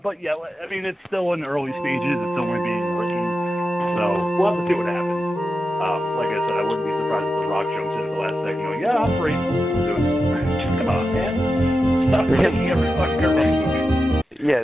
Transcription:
1.68 F3 F4 C5 A5
5.35 D#3 G4 A#4 A#5
8.80 A#3
8.93 D4
9.04 F1 F2 C4 A4 C5 F5
9.28 F1 F2 A4 C5 F5
9.50 F1 F2 F4 A4 C5 F5
9.74 F1 F2 A4 C5 F5
9.96 F1 F2 D4 A4 C5 F5
10.21 F1 F2 A4 C5 F5
10.43 F1 F2 C4 A4 C5 F5
10.66 F1 F2 A4 C5 F5
10.79 A#3
10.89 F1 F2 A3 A4 C5 F5
11.13 F1 F2 A4 C5 F5
11.35 F1 F2 C4 A4 C5 F5
11.58 F1 F2 A4 C5 F5
11.82 F1 F2 A4 C5 F5
12.05 F1 F2 A4 C5 F5
12.29 F1 F2 A4 C5 F5
12.51 F1 F2 A3 A4 C5 F5
12.65 C4
12.74 D#2 A#3 G4 D#5 G5
12.97 D#2 G4 D#5 G5
13.19 D#2 D#4 G4 D#5 G5
13.43 D#2 G4 D#5 G5
13.65 D#2 C4 G4 D#5 G5
13.89 D#2 G4 D#5 G5
14.12 D#2 A#3 G4 D#5 G5

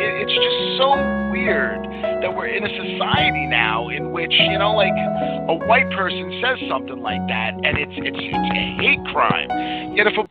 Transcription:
Already playing: D#2 F#3 B3 F#4 A#4 B4 C#5
0.21 B3
0.36 B4
0.59 F#3
0.92 C#2 C#5
1.32 F#3
1.47 E5
1.69 A#3
2.04 F#4 E5
2.45 A#3
2.82 F#3
3.17 D#2 F#5
3.60 F#3
3.99 B3 F#4
4.39 E2 E5
4.47 F#5
4.56 E5
4.64 F#5
4.73 E5
4.79 G#3 F#5
4.89 E5
4.98 F#5
5.06 E5
5.16 F#5
5.20 B3 C#4 E5
5.61 F#2 C#5
6.10 F#3
6.61 B3 C#4
7.06 F#2 F#5
7.56 F#3
7.97 A#3 C#4
8.32 B1 G#5
8.77 F#3
9.15 B3
9.50 D#4 F#5
9.91 F#4

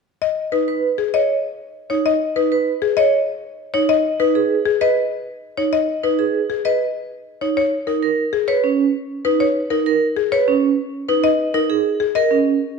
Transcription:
0.22 D#5
0.52 D#4 B4
0.68 B4
0.98 G#4
1.14 C#5 D#5
1.90 D#4 C#5
2.06 D#5
2.36 D#4 B4
2.52 B4
2.82 G#4
2.97 C#5 D#5
3.74 D#4 C#5
3.89 D#5
4.20 D#4 B4
4.35 G#4
4.66 G#4
4.81 B4 D#5
5.57 D#4 C#5
5.73 D#5
6.04 D#4 B4
6.19 G#4
6.50 G#4
6.65 B4 D#5
7.41 D#4 C#5
7.57 C#5
7.87 D#4 A#4
8.03 A#4
8.33 G#4
8.48 B4 C#5
8.64 C#4
9.25 D#4 B4
9.40 C#5
9.70 D#4 A#4
9.86 A#4
10.16 G#4
10.32 B4 C#5
10.48 C#4
11.09 D#4 B4
11.24 D#5
11.54 D#4 A#4
11.70 G#4
12.00 G#4
12.15 A#4 D#5
12.31 C#4

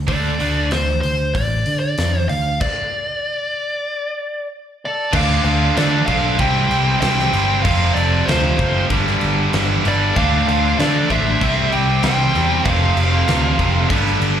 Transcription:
0.08 D2 D3 A3 D4 D5, kick, open hi-hat
0.40 D2 D3 A3 D4, open hi-hat
0.71 D2 C5, snare, open hi-hat
1.01 D2 C5, open hi-hat
1.34 A1 D5, kick, open hi-hat
1.66 D3, open hi-hat
1.80 D5
1.98 F2, snare, open hi-hat
2.29 D2 F5, open hi-hat
2.61 D5, kick, crash
4.85 A4 D5
5.13 D2 D3 A3 D4 F4 F5, kick, crash
5.17 D5
5.45 D2 C5 F5, crash
5.77 D3 A3 D4 A4 D5, snare, crash
6.06 B1 D3 A3 D4 C5 F5, kick, crash
6.38 C2 C3 E3 G3 C4 G5, kick, crash
6.42 E4 C5
6.69 C2, crash
7.01 C2 C3 G3 C4 C5 G5, snare, crash
7.18 snare
7.33 G1 C3 G3 C4, crash
7.62 F1 F2 C3 F3 A3 C4 C5 F5, kick, crash
7.68 F4
7.94 F1 A4 D5, crash
8.25 D2 F2 C3 F3 F4 C5, snare, crash
8.57 F#1 F2 C3 F3, kick, crash
8.90 G1 G2 D3 G3 B3 D4, kick, crash
9.07 snare
9.21 G1, crash
9.53 G1 G2 D3 G3, snare, crash
9.83 G1 G2 D3 G3, crash
9.88 A4 D5
10.15 D2 D3 F3 A3 D4 D5 F5, kick, crash
10.48 D2 C5 F5, crash
10.78 D3 A3 D4 A4 D5, snare, crash
11.10 A1 D3 A3 D4 C5 E5, kick, crash
11.41 C2 C3 G3 C4 E4, kick, crash
11.72 C2 D5 G5, crash
12.03 C2 C3 G3 C4 C5 G5, snare, crash
12.33 E2 C3 G3 C4, crash
12.64 F1 F2 C3 F3 A3 C4 C5 F5, kick, crash
12.97 F1, crash
13.27 D2 F2 C3 F3, snare, crash
13.58 F1 F2 C3 F3, kick, crash
13.89 G1 G2 D3 G3 B3 D4, kick, crash
14.06 snare
14.20 G1, crash

